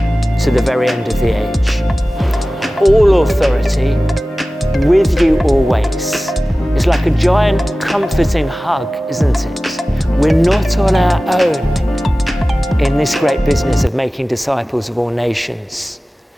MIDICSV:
0, 0, Header, 1, 7, 480
1, 0, Start_track
1, 0, Tempo, 437956
1, 493, Time_signature, 4, 2, 24, 8
1, 15202, End_track
2, 0, Start_track
2, 0, Title_t, "Synth texture"
2, 0, Program_c, 0, 99
2, 0, Note_on_c, 0, 77, 82
2, 9131, Note_off_c, 0, 77, 0
2, 10091, Note_on_c, 0, 77, 84
2, 15202, Note_off_c, 0, 77, 0
2, 15202, End_track
3, 0, Start_track
3, 0, Title_t, "Synth pluck"
3, 0, Program_c, 1, 84
3, 3612, Note_on_c, 1, 74, 85
3, 3868, Note_off_c, 1, 74, 0
3, 4005, Note_on_c, 1, 74, 87
3, 4254, Note_off_c, 1, 74, 0
3, 4564, Note_on_c, 1, 72, 87
3, 4824, Note_off_c, 1, 72, 0
3, 5197, Note_on_c, 1, 72, 88
3, 5258, Note_off_c, 1, 72, 0
3, 5283, Note_on_c, 1, 72, 75
3, 5385, Note_off_c, 1, 72, 0
3, 5664, Note_on_c, 1, 72, 91
3, 6334, Note_off_c, 1, 72, 0
3, 11288, Note_on_c, 1, 74, 87
3, 11546, Note_off_c, 1, 74, 0
3, 11672, Note_on_c, 1, 74, 90
3, 11927, Note_off_c, 1, 74, 0
3, 12001, Note_on_c, 1, 79, 87
3, 12262, Note_off_c, 1, 79, 0
3, 13205, Note_on_c, 1, 81, 95
3, 13465, Note_off_c, 1, 81, 0
3, 13693, Note_on_c, 1, 79, 96
3, 14173, Note_off_c, 1, 79, 0
3, 15202, End_track
4, 0, Start_track
4, 0, Title_t, "Analog synth pad"
4, 0, Program_c, 2, 89
4, 0, Note_on_c, 2, 72, 70
4, 0, Note_on_c, 2, 77, 83
4, 2372, Note_off_c, 2, 72, 0
4, 2375, Note_off_c, 2, 77, 0
4, 2421, Note_on_c, 2, 75, 86
4, 2425, Note_on_c, 2, 72, 68
4, 10054, Note_off_c, 2, 75, 0
4, 10055, Note_off_c, 2, 72, 0
4, 10100, Note_on_c, 2, 72, 71
4, 10100, Note_on_c, 2, 77, 88
4, 15202, Note_off_c, 2, 72, 0
4, 15202, Note_off_c, 2, 77, 0
4, 15202, End_track
5, 0, Start_track
5, 0, Title_t, "Upright piano"
5, 0, Program_c, 3, 0
5, 0, Control_c, 3, 64, 127
5, 0, Note_on_c, 3, 53, 87
5, 0, Note_on_c, 3, 57, 82
5, 0, Note_on_c, 3, 60, 84
5, 0, Note_on_c, 3, 62, 98
5, 430, Note_off_c, 3, 53, 0
5, 446, Note_on_c, 3, 53, 80
5, 458, Note_off_c, 3, 57, 0
5, 475, Note_on_c, 3, 57, 73
5, 481, Note_off_c, 3, 60, 0
5, 496, Note_off_c, 3, 62, 0
5, 505, Note_on_c, 3, 60, 73
5, 535, Note_on_c, 3, 62, 83
5, 1387, Note_off_c, 3, 53, 0
5, 1403, Note_on_c, 3, 53, 90
5, 1417, Note_off_c, 3, 57, 0
5, 1434, Note_on_c, 3, 57, 82
5, 1438, Note_off_c, 3, 60, 0
5, 1453, Note_off_c, 3, 62, 0
5, 1462, Note_on_c, 3, 60, 76
5, 1490, Note_on_c, 3, 62, 93
5, 2367, Note_off_c, 3, 53, 0
5, 2368, Note_on_c, 3, 51, 78
5, 2382, Note_off_c, 3, 57, 0
5, 2396, Note_on_c, 3, 55, 72
5, 2397, Note_off_c, 3, 60, 0
5, 2411, Note_off_c, 3, 62, 0
5, 2426, Note_on_c, 3, 60, 68
5, 2429, Control_c, 3, 64, 0
5, 2455, Note_on_c, 3, 63, 82
5, 2616, Control_c, 3, 64, 127
5, 3315, Note_off_c, 3, 51, 0
5, 3332, Note_on_c, 3, 51, 88
5, 3344, Note_off_c, 3, 55, 0
5, 3358, Note_off_c, 3, 60, 0
5, 3363, Note_on_c, 3, 55, 82
5, 3373, Note_off_c, 3, 63, 0
5, 3393, Note_on_c, 3, 60, 78
5, 3419, Note_on_c, 3, 63, 95
5, 4276, Note_off_c, 3, 51, 0
5, 4293, Note_on_c, 3, 51, 78
5, 4305, Note_off_c, 3, 55, 0
5, 4321, Note_on_c, 3, 55, 76
5, 4322, Note_off_c, 3, 60, 0
5, 4335, Note_off_c, 3, 63, 0
5, 4350, Note_on_c, 3, 60, 73
5, 4378, Note_on_c, 3, 63, 86
5, 5229, Note_off_c, 3, 51, 0
5, 5246, Note_on_c, 3, 51, 89
5, 5260, Note_off_c, 3, 55, 0
5, 5276, Note_on_c, 3, 55, 80
5, 5281, Note_off_c, 3, 60, 0
5, 5295, Note_off_c, 3, 63, 0
5, 5306, Note_on_c, 3, 60, 83
5, 5334, Note_on_c, 3, 63, 98
5, 6191, Note_off_c, 3, 51, 0
5, 6207, Note_on_c, 3, 51, 78
5, 6219, Note_off_c, 3, 55, 0
5, 6235, Note_on_c, 3, 55, 72
5, 6239, Note_off_c, 3, 60, 0
5, 6252, Note_off_c, 3, 63, 0
5, 6263, Note_on_c, 3, 60, 72
5, 6296, Note_on_c, 3, 63, 86
5, 7153, Note_off_c, 3, 51, 0
5, 7169, Note_on_c, 3, 51, 92
5, 7178, Note_off_c, 3, 55, 0
5, 7195, Note_on_c, 3, 55, 82
5, 7197, Note_off_c, 3, 60, 0
5, 7213, Note_off_c, 3, 63, 0
5, 7225, Note_on_c, 3, 60, 84
5, 7252, Note_on_c, 3, 63, 100
5, 8112, Note_off_c, 3, 51, 0
5, 8129, Note_on_c, 3, 51, 84
5, 8141, Note_off_c, 3, 55, 0
5, 8157, Note_on_c, 3, 55, 77
5, 8158, Note_off_c, 3, 60, 0
5, 8171, Note_off_c, 3, 63, 0
5, 8187, Note_on_c, 3, 60, 75
5, 8217, Note_on_c, 3, 63, 87
5, 9090, Note_off_c, 3, 51, 0
5, 9104, Note_off_c, 3, 55, 0
5, 9119, Note_off_c, 3, 60, 0
5, 9134, Note_off_c, 3, 63, 0
5, 10045, Note_on_c, 3, 53, 79
5, 10078, Note_on_c, 3, 57, 74
5, 10105, Note_on_c, 3, 60, 73
5, 10109, Control_c, 3, 64, 0
5, 10134, Note_on_c, 3, 62, 89
5, 10315, Control_c, 3, 64, 127
5, 10998, Note_off_c, 3, 53, 0
5, 11014, Note_on_c, 3, 53, 91
5, 11024, Note_off_c, 3, 57, 0
5, 11038, Note_off_c, 3, 60, 0
5, 11041, Note_on_c, 3, 57, 85
5, 11053, Note_off_c, 3, 62, 0
5, 11070, Note_on_c, 3, 60, 85
5, 11098, Note_on_c, 3, 62, 99
5, 11953, Note_off_c, 3, 53, 0
5, 11970, Note_on_c, 3, 53, 85
5, 11979, Note_off_c, 3, 57, 0
5, 11996, Note_on_c, 3, 57, 75
5, 12000, Note_off_c, 3, 60, 0
5, 12015, Note_off_c, 3, 62, 0
5, 12024, Note_on_c, 3, 60, 77
5, 12056, Note_on_c, 3, 62, 94
5, 12912, Note_off_c, 3, 53, 0
5, 12928, Note_on_c, 3, 53, 90
5, 12943, Note_off_c, 3, 57, 0
5, 12958, Note_off_c, 3, 60, 0
5, 12959, Note_on_c, 3, 57, 81
5, 12974, Note_off_c, 3, 62, 0
5, 12985, Note_on_c, 3, 60, 84
5, 13017, Note_on_c, 3, 62, 99
5, 13874, Note_off_c, 3, 53, 0
5, 13891, Note_on_c, 3, 53, 81
5, 13905, Note_off_c, 3, 57, 0
5, 13918, Note_off_c, 3, 60, 0
5, 13921, Note_on_c, 3, 57, 75
5, 13934, Note_off_c, 3, 62, 0
5, 13950, Note_on_c, 3, 60, 73
5, 13977, Note_on_c, 3, 62, 91
5, 14830, Note_off_c, 3, 53, 0
5, 14846, Note_on_c, 3, 53, 97
5, 14862, Note_off_c, 3, 57, 0
5, 14879, Note_on_c, 3, 57, 81
5, 14881, Note_off_c, 3, 60, 0
5, 14894, Note_off_c, 3, 62, 0
5, 14910, Note_on_c, 3, 60, 86
5, 14936, Note_on_c, 3, 62, 102
5, 15202, Note_off_c, 3, 53, 0
5, 15202, Note_off_c, 3, 57, 0
5, 15202, Note_off_c, 3, 60, 0
5, 15202, Note_off_c, 3, 62, 0
5, 15202, End_track
6, 0, Start_track
6, 0, Title_t, "Detuned saw bass"
6, 0, Program_c, 4, 39
6, 0, Note_on_c, 4, 33, 84
6, 722, Note_off_c, 4, 33, 0
6, 1214, Note_on_c, 4, 26, 101
6, 1440, Note_off_c, 4, 26, 0
6, 1691, Note_on_c, 4, 33, 76
6, 1831, Note_off_c, 4, 33, 0
6, 1847, Note_on_c, 4, 33, 88
6, 2163, Note_off_c, 4, 33, 0
6, 2179, Note_on_c, 4, 26, 88
6, 2315, Note_off_c, 4, 26, 0
6, 3138, Note_on_c, 4, 26, 100
6, 3361, Note_off_c, 4, 26, 0
6, 3377, Note_on_c, 4, 33, 96
6, 3601, Note_off_c, 4, 33, 0
6, 3616, Note_on_c, 4, 33, 80
6, 4563, Note_off_c, 4, 33, 0
6, 5054, Note_on_c, 4, 26, 96
6, 5280, Note_off_c, 4, 26, 0
6, 5535, Note_on_c, 4, 29, 93
6, 5760, Note_off_c, 4, 29, 0
6, 5774, Note_on_c, 4, 26, 86
6, 5913, Note_off_c, 4, 26, 0
6, 6015, Note_on_c, 4, 26, 101
6, 6153, Note_off_c, 4, 26, 0
6, 6969, Note_on_c, 4, 26, 97
6, 7197, Note_off_c, 4, 26, 0
6, 7206, Note_on_c, 4, 33, 99
6, 7436, Note_off_c, 4, 33, 0
6, 7452, Note_on_c, 4, 33, 83
6, 8402, Note_off_c, 4, 33, 0
6, 8892, Note_on_c, 4, 26, 100
6, 9118, Note_off_c, 4, 26, 0
6, 10820, Note_on_c, 4, 26, 103
6, 11043, Note_off_c, 4, 26, 0
6, 11058, Note_on_c, 4, 33, 99
6, 11282, Note_off_c, 4, 33, 0
6, 11293, Note_on_c, 4, 33, 88
6, 12242, Note_off_c, 4, 33, 0
6, 12739, Note_on_c, 4, 26, 101
6, 12962, Note_off_c, 4, 26, 0
6, 13220, Note_on_c, 4, 29, 98
6, 13443, Note_off_c, 4, 29, 0
6, 13464, Note_on_c, 4, 26, 87
6, 13598, Note_off_c, 4, 26, 0
6, 13696, Note_on_c, 4, 26, 107
6, 13834, Note_off_c, 4, 26, 0
6, 14654, Note_on_c, 4, 26, 102
6, 14880, Note_off_c, 4, 26, 0
6, 14892, Note_on_c, 4, 33, 101
6, 15119, Note_off_c, 4, 33, 0
6, 15132, Note_on_c, 4, 33, 82
6, 15202, Note_off_c, 4, 33, 0
6, 15202, End_track
7, 0, Start_track
7, 0, Title_t, "Drums"
7, 249, Note_on_c, 9, 42, 57
7, 359, Note_off_c, 9, 42, 0
7, 636, Note_on_c, 9, 42, 30
7, 636, Note_on_c, 9, 77, 46
7, 726, Note_off_c, 9, 42, 0
7, 726, Note_on_c, 9, 42, 53
7, 746, Note_off_c, 9, 77, 0
7, 835, Note_off_c, 9, 42, 0
7, 966, Note_on_c, 9, 39, 98
7, 1075, Note_off_c, 9, 39, 0
7, 1208, Note_on_c, 9, 42, 51
7, 1318, Note_off_c, 9, 42, 0
7, 1364, Note_on_c, 9, 36, 60
7, 1474, Note_off_c, 9, 36, 0
7, 1690, Note_on_c, 9, 42, 52
7, 1693, Note_on_c, 9, 36, 99
7, 1800, Note_off_c, 9, 42, 0
7, 1802, Note_off_c, 9, 36, 0
7, 1837, Note_on_c, 9, 39, 103
7, 1837, Note_on_c, 9, 42, 30
7, 1946, Note_off_c, 9, 39, 0
7, 1946, Note_off_c, 9, 42, 0
7, 2080, Note_on_c, 9, 77, 55
7, 2084, Note_on_c, 9, 36, 102
7, 2169, Note_on_c, 9, 42, 52
7, 2190, Note_off_c, 9, 77, 0
7, 2194, Note_off_c, 9, 36, 0
7, 2279, Note_off_c, 9, 42, 0
7, 2414, Note_on_c, 9, 36, 114
7, 2524, Note_off_c, 9, 36, 0
7, 2559, Note_on_c, 9, 42, 28
7, 2559, Note_on_c, 9, 77, 45
7, 2645, Note_off_c, 9, 42, 0
7, 2645, Note_on_c, 9, 42, 51
7, 2669, Note_off_c, 9, 77, 0
7, 2755, Note_off_c, 9, 42, 0
7, 2882, Note_on_c, 9, 39, 97
7, 2991, Note_off_c, 9, 39, 0
7, 3039, Note_on_c, 9, 77, 58
7, 3128, Note_on_c, 9, 42, 50
7, 3149, Note_off_c, 9, 77, 0
7, 3237, Note_off_c, 9, 42, 0
7, 3286, Note_on_c, 9, 36, 58
7, 3395, Note_off_c, 9, 36, 0
7, 3615, Note_on_c, 9, 36, 96
7, 3616, Note_on_c, 9, 42, 53
7, 3725, Note_off_c, 9, 36, 0
7, 3726, Note_off_c, 9, 42, 0
7, 3761, Note_on_c, 9, 39, 96
7, 3761, Note_on_c, 9, 42, 27
7, 3870, Note_off_c, 9, 39, 0
7, 3870, Note_off_c, 9, 42, 0
7, 4096, Note_on_c, 9, 42, 51
7, 4206, Note_off_c, 9, 42, 0
7, 4484, Note_on_c, 9, 42, 28
7, 4484, Note_on_c, 9, 77, 51
7, 4572, Note_off_c, 9, 42, 0
7, 4572, Note_on_c, 9, 42, 51
7, 4594, Note_off_c, 9, 77, 0
7, 4682, Note_off_c, 9, 42, 0
7, 4812, Note_on_c, 9, 39, 102
7, 4921, Note_off_c, 9, 39, 0
7, 5050, Note_on_c, 9, 42, 47
7, 5160, Note_off_c, 9, 42, 0
7, 5205, Note_on_c, 9, 36, 55
7, 5315, Note_off_c, 9, 36, 0
7, 5533, Note_on_c, 9, 42, 50
7, 5534, Note_on_c, 9, 36, 101
7, 5642, Note_off_c, 9, 42, 0
7, 5644, Note_off_c, 9, 36, 0
7, 5688, Note_on_c, 9, 39, 93
7, 5688, Note_on_c, 9, 42, 29
7, 5797, Note_off_c, 9, 39, 0
7, 5797, Note_off_c, 9, 42, 0
7, 5921, Note_on_c, 9, 77, 60
7, 5924, Note_on_c, 9, 36, 103
7, 6013, Note_on_c, 9, 42, 49
7, 6030, Note_off_c, 9, 77, 0
7, 6034, Note_off_c, 9, 36, 0
7, 6122, Note_off_c, 9, 42, 0
7, 6253, Note_on_c, 9, 36, 106
7, 6362, Note_off_c, 9, 36, 0
7, 6401, Note_on_c, 9, 42, 30
7, 6401, Note_on_c, 9, 77, 53
7, 6491, Note_off_c, 9, 42, 0
7, 6491, Note_on_c, 9, 42, 52
7, 6510, Note_off_c, 9, 77, 0
7, 6601, Note_off_c, 9, 42, 0
7, 6725, Note_on_c, 9, 39, 98
7, 6835, Note_off_c, 9, 39, 0
7, 6884, Note_on_c, 9, 77, 60
7, 6970, Note_on_c, 9, 42, 51
7, 6993, Note_off_c, 9, 77, 0
7, 7079, Note_off_c, 9, 42, 0
7, 7123, Note_on_c, 9, 36, 54
7, 7233, Note_off_c, 9, 36, 0
7, 7451, Note_on_c, 9, 36, 93
7, 7453, Note_on_c, 9, 42, 53
7, 7561, Note_off_c, 9, 36, 0
7, 7563, Note_off_c, 9, 42, 0
7, 7596, Note_on_c, 9, 39, 98
7, 7596, Note_on_c, 9, 42, 29
7, 7706, Note_off_c, 9, 39, 0
7, 7706, Note_off_c, 9, 42, 0
7, 7929, Note_on_c, 9, 42, 53
7, 8038, Note_off_c, 9, 42, 0
7, 8322, Note_on_c, 9, 42, 31
7, 8322, Note_on_c, 9, 77, 53
7, 8408, Note_off_c, 9, 42, 0
7, 8408, Note_on_c, 9, 42, 53
7, 8431, Note_off_c, 9, 77, 0
7, 8517, Note_off_c, 9, 42, 0
7, 8560, Note_on_c, 9, 42, 30
7, 8649, Note_on_c, 9, 39, 96
7, 8669, Note_off_c, 9, 42, 0
7, 8758, Note_off_c, 9, 39, 0
7, 8799, Note_on_c, 9, 77, 62
7, 8889, Note_on_c, 9, 42, 54
7, 8909, Note_off_c, 9, 77, 0
7, 8998, Note_off_c, 9, 42, 0
7, 9041, Note_on_c, 9, 36, 56
7, 9150, Note_off_c, 9, 36, 0
7, 10091, Note_on_c, 9, 36, 117
7, 10201, Note_off_c, 9, 36, 0
7, 10243, Note_on_c, 9, 42, 45
7, 10243, Note_on_c, 9, 77, 54
7, 10353, Note_off_c, 9, 42, 0
7, 10353, Note_off_c, 9, 77, 0
7, 10481, Note_on_c, 9, 42, 58
7, 10573, Note_on_c, 9, 39, 108
7, 10591, Note_off_c, 9, 42, 0
7, 10683, Note_off_c, 9, 39, 0
7, 10726, Note_on_c, 9, 42, 46
7, 10726, Note_on_c, 9, 77, 64
7, 10836, Note_off_c, 9, 42, 0
7, 10836, Note_off_c, 9, 77, 0
7, 10963, Note_on_c, 9, 36, 56
7, 10967, Note_on_c, 9, 42, 55
7, 11073, Note_off_c, 9, 36, 0
7, 11076, Note_off_c, 9, 42, 0
7, 11207, Note_on_c, 9, 42, 33
7, 11293, Note_on_c, 9, 36, 104
7, 11317, Note_off_c, 9, 42, 0
7, 11403, Note_off_c, 9, 36, 0
7, 11446, Note_on_c, 9, 42, 58
7, 11532, Note_on_c, 9, 39, 99
7, 11556, Note_off_c, 9, 42, 0
7, 11641, Note_off_c, 9, 39, 0
7, 11927, Note_on_c, 9, 42, 57
7, 12036, Note_off_c, 9, 42, 0
7, 12168, Note_on_c, 9, 42, 45
7, 12168, Note_on_c, 9, 77, 52
7, 12278, Note_off_c, 9, 42, 0
7, 12278, Note_off_c, 9, 77, 0
7, 12406, Note_on_c, 9, 42, 58
7, 12495, Note_on_c, 9, 39, 109
7, 12516, Note_off_c, 9, 42, 0
7, 12605, Note_off_c, 9, 39, 0
7, 12646, Note_on_c, 9, 42, 48
7, 12755, Note_off_c, 9, 42, 0
7, 12887, Note_on_c, 9, 36, 61
7, 12887, Note_on_c, 9, 42, 57
7, 12996, Note_off_c, 9, 42, 0
7, 12997, Note_off_c, 9, 36, 0
7, 13129, Note_on_c, 9, 42, 34
7, 13216, Note_on_c, 9, 36, 102
7, 13239, Note_off_c, 9, 42, 0
7, 13326, Note_off_c, 9, 36, 0
7, 13369, Note_on_c, 9, 42, 58
7, 13453, Note_on_c, 9, 39, 110
7, 13479, Note_off_c, 9, 42, 0
7, 13562, Note_off_c, 9, 39, 0
7, 13606, Note_on_c, 9, 36, 110
7, 13607, Note_on_c, 9, 77, 58
7, 13715, Note_off_c, 9, 36, 0
7, 13716, Note_off_c, 9, 77, 0
7, 13845, Note_on_c, 9, 42, 58
7, 13934, Note_on_c, 9, 36, 116
7, 13954, Note_off_c, 9, 42, 0
7, 14044, Note_off_c, 9, 36, 0
7, 14084, Note_on_c, 9, 42, 47
7, 14084, Note_on_c, 9, 77, 51
7, 14194, Note_off_c, 9, 42, 0
7, 14194, Note_off_c, 9, 77, 0
7, 14321, Note_on_c, 9, 42, 54
7, 14409, Note_on_c, 9, 39, 105
7, 14430, Note_off_c, 9, 42, 0
7, 14519, Note_off_c, 9, 39, 0
7, 14560, Note_on_c, 9, 42, 47
7, 14560, Note_on_c, 9, 77, 60
7, 14669, Note_off_c, 9, 42, 0
7, 14669, Note_off_c, 9, 77, 0
7, 14803, Note_on_c, 9, 42, 55
7, 14805, Note_on_c, 9, 36, 64
7, 14913, Note_off_c, 9, 42, 0
7, 14915, Note_off_c, 9, 36, 0
7, 15045, Note_on_c, 9, 42, 32
7, 15132, Note_on_c, 9, 36, 115
7, 15155, Note_off_c, 9, 42, 0
7, 15202, Note_off_c, 9, 36, 0
7, 15202, End_track
0, 0, End_of_file